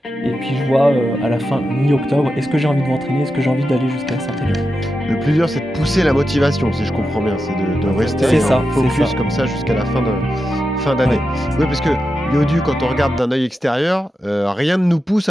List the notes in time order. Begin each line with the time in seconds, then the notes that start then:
0.05 C3 G3 A#3 D4 D#4
0.33 C4
0.60 A#3
0.87 A#3
1.15 D#4
1.43 G4
1.70 D#4
1.98 G4
2.25 F3 C4
2.53 D4
2.80 C4
3.08 C4
3.35 D4
3.63 F4
3.90 D4
4.18 G4
4.45 G1 G3 A#3 F4
4.73 C4
5.00 A#3
5.28 A#3
5.55 D4
5.83 A#1 F4
6.10 G1 D4
6.38 G1 F4
6.64 F1 F3 C4 D#4 G4 G#4
6.93 D4
7.20 C4
7.48 C4
7.75 F1 D#4
8.03 G4
8.30 G#1 D#4 F4
8.58 A#1 G4
8.85 C2 C3 G3 A#3 D#4 A#4 D5
9.13 C4
9.27 A#1
9.41 A#3
9.68 C2 A#3 G4
9.96 D#4
10.23 C2 G4
10.30 F4
10.51 D#4
10.78 G4
11.06 D2 F3 C4 F4
11.33 D4
11.47 C2
11.61 C4 A4
11.88 D2 C4
12.16 D4 G4
12.43 D2 F4
12.71 D4 D#4
12.98 F1 F4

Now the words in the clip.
Et puis, je vois euh, à la fin, mi-octobre, est-ce que j'ai envie de m'entraîner? Est-ce que j'ai envie d'aller jusqu'à Saint-Élion? Le plus dur, c'est de pousser la motivation, si je comprends bien. C'est de, de Ouais, c'est rester en ça, focus ça. comme ça jusqu'à la fin de fin d'année. Ouais. Oui, parce que Yodu, quand on regarde d'un œil extérieur, euh, rien ne nous pousse